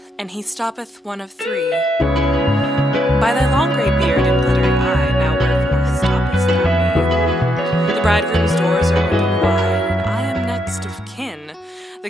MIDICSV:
0, 0, Header, 1, 8, 480
1, 0, Start_track
1, 0, Tempo, 618557
1, 1557, Time_signature, 4, 2, 24, 8
1, 9194, End_track
2, 0, Start_track
2, 0, Title_t, "Lead electric guitar"
2, 0, Program_c, 0, 29
2, 1091, Note_on_c, 0, 71, 86
2, 1331, Note_off_c, 0, 71, 0
2, 1333, Note_on_c, 0, 76, 88
2, 1549, Note_off_c, 0, 76, 0
2, 1573, Note_on_c, 0, 73, 101
2, 2046, Note_off_c, 0, 73, 0
2, 2055, Note_on_c, 0, 73, 85
2, 2282, Note_off_c, 0, 73, 0
2, 2285, Note_on_c, 0, 71, 77
2, 2520, Note_off_c, 0, 71, 0
2, 2523, Note_on_c, 0, 73, 93
2, 2992, Note_off_c, 0, 73, 0
2, 3002, Note_on_c, 0, 73, 84
2, 3478, Note_off_c, 0, 73, 0
2, 3488, Note_on_c, 0, 73, 85
2, 4412, Note_off_c, 0, 73, 0
2, 4920, Note_on_c, 0, 71, 79
2, 5142, Note_off_c, 0, 71, 0
2, 5165, Note_on_c, 0, 76, 103
2, 5610, Note_off_c, 0, 76, 0
2, 5887, Note_on_c, 0, 73, 82
2, 6117, Note_off_c, 0, 73, 0
2, 6127, Note_on_c, 0, 73, 86
2, 6601, Note_off_c, 0, 73, 0
2, 6604, Note_on_c, 0, 71, 75
2, 7050, Note_off_c, 0, 71, 0
2, 7087, Note_on_c, 0, 75, 87
2, 7327, Note_off_c, 0, 75, 0
2, 7330, Note_on_c, 0, 76, 103
2, 8286, Note_off_c, 0, 76, 0
2, 8290, Note_on_c, 0, 78, 93
2, 8973, Note_off_c, 0, 78, 0
2, 9194, End_track
3, 0, Start_track
3, 0, Title_t, "Grand piano"
3, 0, Program_c, 1, 0
3, 1550, Note_on_c, 1, 64, 55
3, 1558, Note_on_c, 1, 68, 52
3, 1559, Note_on_c, 1, 49, 57
3, 1563, Note_on_c, 1, 71, 53
3, 1567, Note_on_c, 1, 73, 62
3, 1685, Control_c, 1, 64, 127
3, 2247, Note_off_c, 1, 49, 0
3, 3203, Note_off_c, 1, 64, 0
3, 3207, Note_off_c, 1, 68, 0
3, 3209, Note_off_c, 1, 71, 0
3, 3211, Note_off_c, 1, 73, 0
3, 3229, Note_on_c, 1, 61, 62
3, 3234, Note_on_c, 1, 66, 53
3, 3237, Note_on_c, 1, 47, 60
3, 3240, Note_on_c, 1, 71, 53
3, 3246, Note_on_c, 1, 73, 70
3, 3249, Control_c, 1, 64, 0
3, 3371, Control_c, 1, 64, 127
3, 3926, Note_off_c, 1, 47, 0
3, 5123, Note_off_c, 1, 61, 0
3, 5125, Note_off_c, 1, 66, 0
3, 5128, Note_off_c, 1, 71, 0
3, 5131, Note_off_c, 1, 73, 0
3, 5393, Note_on_c, 1, 64, 57
3, 5397, Note_on_c, 1, 66, 53
3, 5400, Note_on_c, 1, 52, 59
3, 5403, Note_on_c, 1, 68, 55
3, 5408, Control_c, 1, 64, 0
3, 5409, Note_on_c, 1, 71, 68
3, 5536, Control_c, 1, 64, 127
3, 6088, Note_off_c, 1, 52, 0
3, 7044, Note_off_c, 1, 64, 0
3, 7046, Note_off_c, 1, 66, 0
3, 7049, Note_off_c, 1, 68, 0
3, 7052, Note_off_c, 1, 71, 0
3, 7071, Note_on_c, 1, 64, 43
3, 7074, Note_on_c, 1, 66, 40
3, 7078, Note_on_c, 1, 68, 41
3, 7082, Note_on_c, 1, 71, 51
3, 7292, Note_off_c, 1, 64, 0
3, 7295, Note_off_c, 1, 66, 0
3, 7303, Note_on_c, 1, 64, 56
3, 7307, Note_on_c, 1, 66, 56
3, 7316, Note_on_c, 1, 70, 52
3, 7318, Note_off_c, 1, 68, 0
3, 7320, Note_off_c, 1, 71, 0
3, 7321, Note_on_c, 1, 73, 68
3, 7328, Control_c, 1, 64, 0
3, 7475, Control_c, 1, 64, 127
3, 9194, Note_off_c, 1, 64, 0
3, 9194, Note_off_c, 1, 66, 0
3, 9194, Note_off_c, 1, 70, 0
3, 9194, Note_off_c, 1, 73, 0
3, 9194, End_track
4, 0, Start_track
4, 0, Title_t, "Clean electric guitar"
4, 0, Program_c, 2, 27
4, 1676, Note_on_c, 2, 71, 76
4, 1679, Note_on_c, 2, 64, 70
4, 1686, Note_on_c, 2, 61, 65
4, 1690, Note_on_c, 2, 56, 63
4, 1788, Note_off_c, 2, 56, 0
4, 1793, Note_off_c, 2, 61, 0
4, 1797, Note_on_c, 2, 56, 57
4, 1798, Note_off_c, 2, 64, 0
4, 1801, Note_off_c, 2, 71, 0
4, 1802, Note_on_c, 2, 61, 60
4, 1807, Note_on_c, 2, 64, 59
4, 1810, Note_on_c, 2, 71, 68
4, 1911, Note_off_c, 2, 71, 0
4, 1912, Note_off_c, 2, 56, 0
4, 1914, Note_off_c, 2, 61, 0
4, 1917, Note_off_c, 2, 64, 0
4, 2277, Note_on_c, 2, 56, 72
4, 2284, Note_on_c, 2, 61, 81
4, 2288, Note_on_c, 2, 64, 78
4, 2293, Note_on_c, 2, 71, 76
4, 2390, Note_off_c, 2, 71, 0
4, 2395, Note_off_c, 2, 64, 0
4, 2401, Note_off_c, 2, 61, 0
4, 2423, Note_off_c, 2, 56, 0
4, 3117, Note_on_c, 2, 71, 74
4, 3124, Note_on_c, 2, 64, 71
4, 3127, Note_on_c, 2, 61, 66
4, 3132, Note_on_c, 2, 56, 62
4, 3234, Note_off_c, 2, 61, 0
4, 3236, Note_off_c, 2, 56, 0
4, 3239, Note_on_c, 2, 54, 51
4, 3242, Note_off_c, 2, 71, 0
4, 3244, Note_on_c, 2, 61, 59
4, 3247, Note_off_c, 2, 64, 0
4, 3250, Note_on_c, 2, 66, 64
4, 3251, Note_on_c, 2, 71, 58
4, 3351, Note_off_c, 2, 71, 0
4, 3353, Note_off_c, 2, 54, 0
4, 3355, Note_off_c, 2, 61, 0
4, 3358, Note_off_c, 2, 66, 0
4, 3595, Note_on_c, 2, 71, 69
4, 3602, Note_on_c, 2, 66, 70
4, 3605, Note_on_c, 2, 61, 66
4, 3609, Note_on_c, 2, 54, 62
4, 3706, Note_off_c, 2, 54, 0
4, 3712, Note_off_c, 2, 61, 0
4, 3715, Note_on_c, 2, 54, 58
4, 3716, Note_off_c, 2, 66, 0
4, 3721, Note_off_c, 2, 71, 0
4, 3722, Note_on_c, 2, 61, 65
4, 3726, Note_on_c, 2, 66, 70
4, 3730, Note_on_c, 2, 71, 64
4, 3827, Note_off_c, 2, 71, 0
4, 3831, Note_off_c, 2, 54, 0
4, 3834, Note_off_c, 2, 61, 0
4, 3834, Note_off_c, 2, 66, 0
4, 4193, Note_on_c, 2, 54, 79
4, 4199, Note_on_c, 2, 61, 73
4, 4204, Note_on_c, 2, 66, 78
4, 4208, Note_on_c, 2, 71, 80
4, 4308, Note_off_c, 2, 71, 0
4, 4315, Note_off_c, 2, 66, 0
4, 4319, Note_off_c, 2, 61, 0
4, 4341, Note_off_c, 2, 54, 0
4, 4676, Note_on_c, 2, 54, 80
4, 4681, Note_on_c, 2, 61, 85
4, 4685, Note_on_c, 2, 66, 80
4, 4690, Note_on_c, 2, 71, 94
4, 4788, Note_off_c, 2, 71, 0
4, 4795, Note_off_c, 2, 66, 0
4, 4799, Note_off_c, 2, 61, 0
4, 4823, Note_off_c, 2, 54, 0
4, 5033, Note_on_c, 2, 71, 86
4, 5040, Note_on_c, 2, 66, 77
4, 5044, Note_on_c, 2, 61, 65
4, 5048, Note_on_c, 2, 54, 68
4, 5148, Note_off_c, 2, 54, 0
4, 5153, Note_off_c, 2, 61, 0
4, 5157, Note_off_c, 2, 66, 0
4, 5157, Note_on_c, 2, 54, 52
4, 5161, Note_off_c, 2, 71, 0
4, 5162, Note_on_c, 2, 61, 62
4, 5166, Note_on_c, 2, 66, 63
4, 5171, Note_on_c, 2, 71, 61
4, 5271, Note_off_c, 2, 71, 0
4, 5272, Note_off_c, 2, 54, 0
4, 5274, Note_off_c, 2, 61, 0
4, 5276, Note_off_c, 2, 66, 0
4, 5519, Note_on_c, 2, 71, 83
4, 5525, Note_on_c, 2, 66, 77
4, 5528, Note_on_c, 2, 64, 65
4, 5532, Note_on_c, 2, 56, 61
4, 5625, Note_off_c, 2, 56, 0
4, 5630, Note_off_c, 2, 64, 0
4, 5634, Note_on_c, 2, 56, 53
4, 5635, Note_off_c, 2, 66, 0
4, 5639, Note_on_c, 2, 64, 62
4, 5640, Note_off_c, 2, 71, 0
4, 5644, Note_on_c, 2, 66, 56
4, 5649, Note_on_c, 2, 71, 63
4, 5750, Note_off_c, 2, 56, 0
4, 5751, Note_off_c, 2, 71, 0
4, 5753, Note_off_c, 2, 64, 0
4, 5755, Note_off_c, 2, 66, 0
4, 6114, Note_on_c, 2, 56, 80
4, 6121, Note_on_c, 2, 64, 79
4, 6125, Note_on_c, 2, 66, 96
4, 6130, Note_on_c, 2, 71, 95
4, 6225, Note_off_c, 2, 71, 0
4, 6230, Note_off_c, 2, 66, 0
4, 6235, Note_off_c, 2, 64, 0
4, 6262, Note_off_c, 2, 56, 0
4, 6474, Note_on_c, 2, 71, 77
4, 6478, Note_on_c, 2, 66, 69
4, 6483, Note_on_c, 2, 64, 66
4, 6487, Note_on_c, 2, 56, 58
4, 6586, Note_off_c, 2, 56, 0
4, 6590, Note_off_c, 2, 64, 0
4, 6594, Note_off_c, 2, 66, 0
4, 6597, Note_off_c, 2, 71, 0
4, 6952, Note_on_c, 2, 71, 77
4, 6958, Note_on_c, 2, 66, 74
4, 6963, Note_on_c, 2, 64, 67
4, 6967, Note_on_c, 2, 56, 62
4, 7064, Note_off_c, 2, 56, 0
4, 7071, Note_off_c, 2, 64, 0
4, 7074, Note_on_c, 2, 56, 57
4, 7076, Note_off_c, 2, 66, 0
4, 7078, Note_off_c, 2, 71, 0
4, 7080, Note_on_c, 2, 64, 59
4, 7085, Note_on_c, 2, 66, 60
4, 7088, Note_on_c, 2, 71, 65
4, 7186, Note_off_c, 2, 71, 0
4, 7190, Note_off_c, 2, 56, 0
4, 7193, Note_off_c, 2, 64, 0
4, 7193, Note_off_c, 2, 66, 0
4, 7434, Note_on_c, 2, 70, 75
4, 7439, Note_on_c, 2, 64, 70
4, 7444, Note_on_c, 2, 61, 69
4, 7446, Note_on_c, 2, 54, 65
4, 7540, Note_off_c, 2, 54, 0
4, 7547, Note_off_c, 2, 61, 0
4, 7549, Note_on_c, 2, 54, 52
4, 7551, Note_off_c, 2, 64, 0
4, 7556, Note_off_c, 2, 70, 0
4, 7556, Note_on_c, 2, 61, 53
4, 7560, Note_on_c, 2, 64, 57
4, 7565, Note_on_c, 2, 70, 59
4, 7662, Note_off_c, 2, 70, 0
4, 7668, Note_off_c, 2, 54, 0
4, 7670, Note_off_c, 2, 64, 0
4, 7671, Note_off_c, 2, 61, 0
4, 8030, Note_on_c, 2, 54, 74
4, 8034, Note_on_c, 2, 61, 75
4, 8039, Note_on_c, 2, 64, 72
4, 8042, Note_on_c, 2, 70, 76
4, 8144, Note_off_c, 2, 70, 0
4, 8149, Note_off_c, 2, 64, 0
4, 8153, Note_off_c, 2, 61, 0
4, 8180, Note_off_c, 2, 54, 0
4, 8873, Note_on_c, 2, 70, 84
4, 8876, Note_on_c, 2, 64, 76
4, 8881, Note_on_c, 2, 61, 69
4, 8887, Note_on_c, 2, 54, 65
4, 8986, Note_off_c, 2, 54, 0
4, 8989, Note_off_c, 2, 61, 0
4, 8995, Note_off_c, 2, 64, 0
4, 8995, Note_on_c, 2, 54, 52
4, 8998, Note_on_c, 2, 61, 52
4, 8999, Note_off_c, 2, 70, 0
4, 9005, Note_on_c, 2, 64, 59
4, 9008, Note_on_c, 2, 70, 60
4, 9106, Note_off_c, 2, 70, 0
4, 9111, Note_off_c, 2, 54, 0
4, 9112, Note_off_c, 2, 61, 0
4, 9112, Note_off_c, 2, 64, 0
4, 9194, End_track
5, 0, Start_track
5, 0, Title_t, "Pipe organ"
5, 0, Program_c, 3, 19
5, 1557, Note_on_c, 3, 56, 55
5, 1559, Note_on_c, 3, 64, 68
5, 1560, Note_on_c, 3, 49, 65
5, 1562, Note_on_c, 3, 59, 59
5, 3221, Note_off_c, 3, 56, 0
5, 3222, Note_off_c, 3, 49, 0
5, 3222, Note_off_c, 3, 64, 0
5, 3243, Note_on_c, 3, 61, 60
5, 3245, Note_on_c, 3, 66, 74
5, 5379, Note_off_c, 3, 61, 0
5, 5401, Note_on_c, 3, 52, 64
5, 5402, Note_on_c, 3, 68, 72
5, 7289, Note_off_c, 3, 59, 0
5, 7290, Note_off_c, 3, 66, 0
5, 7300, Note_off_c, 3, 52, 0
5, 7301, Note_off_c, 3, 68, 0
5, 7309, Note_on_c, 3, 70, 73
5, 7310, Note_on_c, 3, 61, 57
5, 7310, Note_on_c, 3, 64, 58
5, 7311, Note_on_c, 3, 54, 63
5, 9194, Note_off_c, 3, 54, 0
5, 9194, Note_off_c, 3, 61, 0
5, 9194, Note_off_c, 3, 64, 0
5, 9194, Note_off_c, 3, 70, 0
5, 9194, End_track
6, 0, Start_track
6, 0, Title_t, "Fingered electric bass"
6, 0, Program_c, 4, 33
6, 1560, Note_on_c, 4, 37, 96
6, 1829, Note_off_c, 4, 37, 0
6, 1920, Note_on_c, 4, 44, 78
6, 2009, Note_off_c, 4, 44, 0
6, 2157, Note_on_c, 4, 49, 95
6, 2247, Note_off_c, 4, 49, 0
6, 2398, Note_on_c, 4, 37, 74
6, 2488, Note_off_c, 4, 37, 0
6, 2637, Note_on_c, 4, 37, 87
6, 2757, Note_on_c, 4, 49, 90
6, 2769, Note_off_c, 4, 37, 0
6, 2937, Note_off_c, 4, 49, 0
6, 2997, Note_on_c, 4, 37, 84
6, 3177, Note_off_c, 4, 37, 0
6, 3238, Note_on_c, 4, 35, 86
6, 3418, Note_off_c, 4, 35, 0
6, 3472, Note_on_c, 4, 35, 92
6, 3744, Note_off_c, 4, 35, 0
6, 3837, Note_on_c, 4, 37, 79
6, 3927, Note_off_c, 4, 37, 0
6, 3953, Note_on_c, 4, 35, 85
6, 4135, Note_off_c, 4, 35, 0
6, 4192, Note_on_c, 4, 35, 76
6, 4374, Note_off_c, 4, 35, 0
6, 4432, Note_on_c, 4, 37, 87
6, 4614, Note_off_c, 4, 37, 0
6, 4673, Note_on_c, 4, 35, 83
6, 4855, Note_off_c, 4, 35, 0
6, 4912, Note_on_c, 4, 42, 82
6, 5094, Note_off_c, 4, 42, 0
6, 5154, Note_on_c, 4, 41, 89
6, 5335, Note_off_c, 4, 41, 0
6, 5393, Note_on_c, 4, 40, 99
6, 5665, Note_off_c, 4, 40, 0
6, 5755, Note_on_c, 4, 47, 90
6, 5846, Note_off_c, 4, 47, 0
6, 5996, Note_on_c, 4, 52, 89
6, 6086, Note_off_c, 4, 52, 0
6, 6238, Note_on_c, 4, 40, 74
6, 6328, Note_off_c, 4, 40, 0
6, 6474, Note_on_c, 4, 40, 85
6, 6565, Note_off_c, 4, 40, 0
6, 6597, Note_on_c, 4, 52, 88
6, 6777, Note_off_c, 4, 52, 0
6, 6838, Note_on_c, 4, 40, 80
6, 7018, Note_off_c, 4, 40, 0
6, 7075, Note_on_c, 4, 43, 79
6, 7256, Note_off_c, 4, 43, 0
6, 7321, Note_on_c, 4, 42, 95
6, 7590, Note_off_c, 4, 42, 0
6, 7680, Note_on_c, 4, 42, 82
6, 7769, Note_off_c, 4, 42, 0
6, 7801, Note_on_c, 4, 44, 87
6, 7980, Note_off_c, 4, 44, 0
6, 8044, Note_on_c, 4, 42, 76
6, 8222, Note_off_c, 4, 42, 0
6, 8280, Note_on_c, 4, 42, 87
6, 8459, Note_off_c, 4, 42, 0
6, 8523, Note_on_c, 4, 44, 77
6, 8762, Note_off_c, 4, 44, 0
6, 8762, Note_on_c, 4, 42, 88
6, 8941, Note_off_c, 4, 42, 0
6, 9000, Note_on_c, 4, 43, 79
6, 9179, Note_off_c, 4, 43, 0
6, 9194, End_track
7, 0, Start_track
7, 0, Title_t, "Muted clean electric guitar strokes"
7, 1554, Note_on_c, 9, 29, 36
7, 1631, Note_off_c, 9, 29, 0
7, 1921, Note_on_c, 9, 29, 37
7, 1998, Note_off_c, 9, 29, 0
7, 2157, Note_on_c, 9, 29, 44
7, 2235, Note_off_c, 9, 29, 0
7, 2400, Note_on_c, 9, 29, 34
7, 2477, Note_off_c, 9, 29, 0
7, 2518, Note_on_c, 9, 29, 36
7, 2596, Note_off_c, 9, 29, 0
7, 2639, Note_on_c, 9, 29, 44
7, 2717, Note_off_c, 9, 29, 0
7, 2879, Note_on_c, 9, 29, 45
7, 2957, Note_off_c, 9, 29, 0
7, 2998, Note_on_c, 9, 29, 38
7, 3075, Note_off_c, 9, 29, 0
7, 3361, Note_on_c, 9, 29, 44
7, 3438, Note_off_c, 9, 29, 0
7, 3477, Note_on_c, 9, 29, 34
7, 3555, Note_off_c, 9, 29, 0
7, 3836, Note_on_c, 9, 29, 44
7, 3914, Note_off_c, 9, 29, 0
7, 4077, Note_on_c, 9, 29, 43
7, 4154, Note_off_c, 9, 29, 0
7, 4318, Note_on_c, 9, 29, 36
7, 4395, Note_off_c, 9, 29, 0
7, 4437, Note_on_c, 9, 29, 40
7, 4515, Note_off_c, 9, 29, 0
7, 4556, Note_on_c, 9, 29, 42
7, 4633, Note_off_c, 9, 29, 0
7, 4798, Note_on_c, 9, 29, 43
7, 4875, Note_off_c, 9, 29, 0
7, 4916, Note_on_c, 9, 29, 47
7, 4994, Note_off_c, 9, 29, 0
7, 5281, Note_on_c, 9, 29, 54
7, 5358, Note_off_c, 9, 29, 0
7, 5403, Note_on_c, 9, 29, 34
7, 5480, Note_off_c, 9, 29, 0
7, 5760, Note_on_c, 9, 29, 37
7, 5838, Note_off_c, 9, 29, 0
7, 5995, Note_on_c, 9, 29, 37
7, 6073, Note_off_c, 9, 29, 0
7, 6234, Note_on_c, 9, 29, 43
7, 6312, Note_off_c, 9, 29, 0
7, 6353, Note_on_c, 9, 29, 41
7, 6431, Note_off_c, 9, 29, 0
7, 6595, Note_on_c, 9, 29, 39
7, 6673, Note_off_c, 9, 29, 0
7, 6710, Note_on_c, 9, 29, 44
7, 6788, Note_off_c, 9, 29, 0
7, 6835, Note_on_c, 9, 29, 42
7, 6913, Note_off_c, 9, 29, 0
7, 7195, Note_on_c, 9, 29, 45
7, 7273, Note_off_c, 9, 29, 0
7, 7315, Note_on_c, 9, 29, 42
7, 7393, Note_off_c, 9, 29, 0
7, 7671, Note_on_c, 9, 29, 50
7, 7749, Note_off_c, 9, 29, 0
7, 7914, Note_on_c, 9, 29, 42
7, 7991, Note_off_c, 9, 29, 0
7, 8154, Note_on_c, 9, 29, 41
7, 8231, Note_off_c, 9, 29, 0
7, 8272, Note_on_c, 9, 29, 43
7, 8349, Note_off_c, 9, 29, 0
7, 8394, Note_on_c, 9, 29, 49
7, 8472, Note_off_c, 9, 29, 0
7, 8640, Note_on_c, 9, 29, 38
7, 8718, Note_off_c, 9, 29, 0
7, 8752, Note_on_c, 9, 29, 37
7, 8830, Note_off_c, 9, 29, 0
7, 9116, Note_on_c, 9, 29, 43
7, 9193, Note_off_c, 9, 29, 0
7, 9194, End_track
8, 0, Start_track
8, 0, Title_t, "Muted fingered electric bass strokes"
8, 2037, Note_on_c, 9, 29, 43
8, 2114, Note_off_c, 9, 29, 0
8, 5878, Note_on_c, 9, 29, 40
8, 5955, Note_off_c, 9, 29, 0
8, 9194, End_track
0, 0, End_of_file